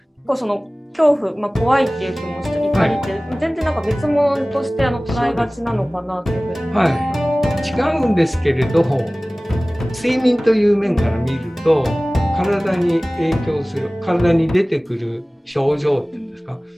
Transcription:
1.55 2.57 E2 medium
1.55 1.86 A3 medium
1.55 darbuka dum medium
1.55 frame drum medium
1.86 2.16 B3 medium
2.17 2.45 C4 medium
2.44 2.74 D4 medium
2.44 frame drum medium
2.74 3.49 E2 medium
2.74 3.05 C4 medium
2.74 frame drum medium
2.74 darbuka dum medium
3.03 3.64 B3 medium
3.03 darbuka tek medium
3.03 frame drum medium
3.32 darbuka tek medium
3.32 frame drum medium
3.61 3.91 E2 medium
3.61 3.82 C4 medium
3.84 3.91 C4 medium
3.91 4.67 G2 medium
3.91 4.35 B3 medium
3.91 frame drum medium
3.91 darbuka dum medium
4.35 5.49 A3 medium
4.51 darbuka ka soft
4.79 5.09 E2 medium
4.79 frame drum medium
4.79 darbuka dum medium
5.09 6.10 B1 medium
5.09 darbuka dum medium
5.09 frame drum medium
5.38 darbuka tek medium
5.38 frame drum medium
5.67 darbuka tek medium
5.67 frame drum medium
6.26 7.27 E2 medium
6.26 6.55 A3 medium
6.26 darbuka dum medium
6.26 frame drum medium
6.55 6.86 B3 medium
6.86 7.14 C4 medium
7.14 7.43 D4 medium
7.14 darbuka dum medium
7.43 8.20 E2 medium
7.43 7.51 C4 medium
7.43 darbuka dum medium
7.43 frame drum medium
7.50 7.57 B3 medium
7.57 8.33 C4 medium
7.73 darbuka tek medium
7.73 frame drum medium
8.03 darbuka tek medium
8.03 frame drum medium
8.33 8.62 E2 medium
8.33 8.61 B3 medium
8.61 9.37 G2 medium
8.61 8.68 A3 medium
8.61 darbuka dum medium
8.61 frame drum medium
8.70 8.75 A3 soft
8.77 8.83 A3 medium
8.84 8.91 A3 soft
8.92 8.98 A3 soft
8.99 9.06 A3 soft
9.05 9.13 A3 soft
9.05 darbuka ka soft
9.14 9.21 A3 soft
9.21 9.29 A3 soft
9.21 darbuka ka soft
9.30 9.37 A3 soft
9.35 9.44 A3 soft
9.35 darbuka ka soft
9.45 9.52 A3 soft
9.49 9.80 E2 medium
9.49 9.59 A3 soft
9.49 darbuka dum medium
9.49 frame drum medium
9.61 9.67 A3 soft
9.68 9.73 A3 soft
9.75 9.80 A3 soft
9.79 10.80 B1 medium
9.79 9.88 A3 soft
9.79 darbuka dum medium
9.79 frame drum medium
9.89 9.96 A3 soft
9.98 10.04 A3 medium
10.06 10.11 A3 soft
10.06 darbuka tek medium
10.06 frame drum medium
10.12 10.19 A3 medium
10.20 10.26 A3 soft
10.39 darbuka tek medium
10.39 frame drum medium
10.83 darbuka ka soft
10.97 11.98 E2 medium
10.97 11.27 A3 medium
10.97 frame drum medium
10.97 darbuka dum medium
11.27 11.57 B3 medium
11.57 11.85 C4 medium
11.85 12.14 D4 medium
11.85 frame drum medium
11.85 darbuka dum medium
12.15 12.90 E2 medium
12.15 12.45 C4 medium
12.15 frame drum medium
12.15 darbuka dum medium
12.44 12.51 B3 medium
12.44 darbuka tek medium
12.44 frame drum medium
12.52 12.59 B3 medium
12.60 12.66 B3 medium
12.67 12.73 B3 medium
12.73 12.80 B3 medium
12.73 darbuka tek medium
12.73 frame drum medium
12.81 12.88 B3 medium
12.89 12.96 B3 medium
13.03 13.32 E2 medium
13.03 13.33 C4 medium
13.32 14.07 G2 medium
13.32 13.76 B3 medium
13.32 frame drum medium
13.32 darbuka dum medium
13.76 14.55 A3 medium
13.91 darbuka ka soft
14.19 14.49 E2 medium
14.19 frame drum medium
14.19 darbuka dum medium
14.49 14.55 B1 medium
14.49 frame drum medium
14.49 darbuka dum medium

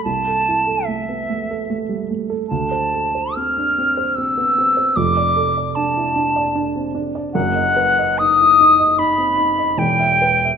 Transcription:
0.04 2.47 C2 medium
0.04 0.86 A5 medium
0.27 0.59 A4 soft
0.48 0.80 E4 soft
0.67 1.00 A4 soft
0.85 1.20 A3 soft
0.85 2.08 E5 medium
1.09 1.29 B3 soft
1.30 1.61 A3 soft
1.51 1.82 A4 soft
1.70 2.02 A3 soft
1.89 2.09 G3 soft
2.10 2.42 A3 soft
2.30 2.50 A4 medium
2.48 4.92 D2 medium
2.48 3.36 A5 medium
2.71 3.06 C5 medium
2.94 3.28 A4 soft
3.15 3.49 C5 soft
3.35 3.70 C4 soft
3.35 4.17 F6 loud
3.58 3.78 D4 soft
3.78 4.09 C4 medium
3.97 4.29 C5 medium
4.15 4.49 C4 medium
4.15 4.97 E6 loud
4.37 4.57 B3 soft
4.58 4.89 C4 soft
4.77 4.96 C5 medium
4.96 7.30 F1 medium
4.96 7.30 F2 medium
4.96 5.77 D6 loud
5.17 5.48 D5 medium
5.36 5.68 A4 medium
5.57 5.88 D5 medium
5.75 6.08 D4 medium
5.75 6.94 A5 medium
5.97 6.16 E4 medium
6.16 6.47 D4 medium
6.36 6.67 D5 medium
6.55 6.87 D4 medium
6.75 6.95 C4 soft
6.95 7.26 D4 medium
7.15 7.34 D5 medium
7.33 9.74 F#1 medium
7.33 9.74 F#2 medium
7.33 8.20 F#5 loud
7.55 7.90 D#5 medium
7.76 8.11 B4 medium
7.98 8.31 D#5 medium
8.18 8.52 D#4 medium
8.18 9.00 D#6 loud
8.41 8.60 E4 soft
8.61 8.91 D#4 medium
8.79 9.10 D#5 medium
8.98 9.30 D#4 medium
8.98 9.80 B5 loud
9.18 9.37 C4 soft
9.37 9.70 D#4 medium
9.58 9.78 D#5 medium
9.77 10.57 E1 medium
9.77 10.57 E2 medium
9.77 10.57 G5 loud
9.99 10.35 E5 medium
10.22 10.57 B4 medium
10.45 10.57 E5 medium

